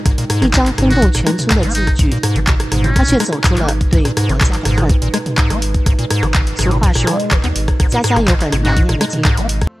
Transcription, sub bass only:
\new Staff \with { instrumentName = "Sub bass" } { \clef bass \time 4/4 \key gis \minor \tempo 4 = 124 gis,,16 r8 gis,,8. gis,,8. gis,,16 r8. gis,,8. | gis,,16 r8 gis,,8. gis,,8. gis,,16 r8. gis,,8. | gis,,16 r8 gis,,8. gis,,8. gis,,16 r8. gis,,8. | gis,,16 r8 gis,,8. gis,,8. gis,,16 r8 fis,,16 dis,16 gis,,16 r16 |
gis,,16 r8 gis,,8. gis,,8. gis,,16 r8. gis,,8. | }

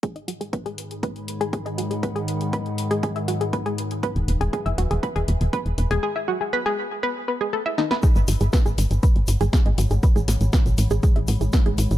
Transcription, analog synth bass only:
\new Staff \with { instrumentName = "Analog synth bass" } { \clef bass \time 4/4 \key gis \phrygian \tempo 4 = 120 r1 | r1 | r16 e,,16 e,,16 e,,16 r16 fis,,16 e,,16 e,,16 r16 e,,16 e,,16 e,,16 r16 e,,16 e,,16 e,,16 | r1 |
r16 gis,,16 gis,,16 gis,,16 r16 a,,16 gis,,16 gis,,16 r16 gis,,16 gis,,16 gis,,16 r16 gis,,16 gis,,16 gis,,16 | r16 a,,16 a,,16 a,,16 r16 b,,16 a,,16 a,,16 r16 a,,16 a,,16 a,,16 r16 a,,16 a,,16 a,,16 | }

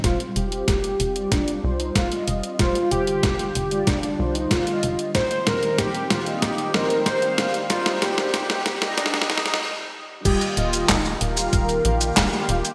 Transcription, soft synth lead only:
\new Staff \with { instrumentName = "Soft synth lead" } { \time 4/4 \key f \dorian \tempo 4 = 94 f'8 g'4. d'8. ees'16 f'8. r16 | f'8 g'4. d'8. ees'16 f'8. r16 | c''8 bes'8 g'8 f'8 g'8 bes'8 c''8. r16 | f'8 g'4. d'8 ees'8 r4 |
g'8 f'8 ees'8 bes'2 r8 | }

